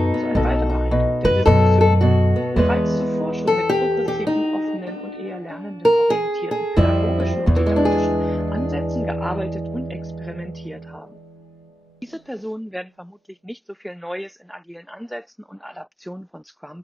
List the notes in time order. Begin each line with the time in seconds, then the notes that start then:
Already playing: B2 F#3 B3 D#4 A4
0.14 B3
0.35 B1 B2 A4
0.70 D#4
0.91 B2
1.24 F#2 B4
1.46 F#2 B2 A4
1.81 A4
2.01 B2 F#4
2.36 B3
2.56 E2 G#3 B3 B4
3.47 A4
3.69 G4
4.08 G4
4.27 D#4
5.85 A#4
6.10 G#4
6.51 G#4
6.77 F2 F3 G3 C4 E4
7.20 C4
7.46 E2
7.56 E3
7.66 G#3
7.76 D4
7.85 G#4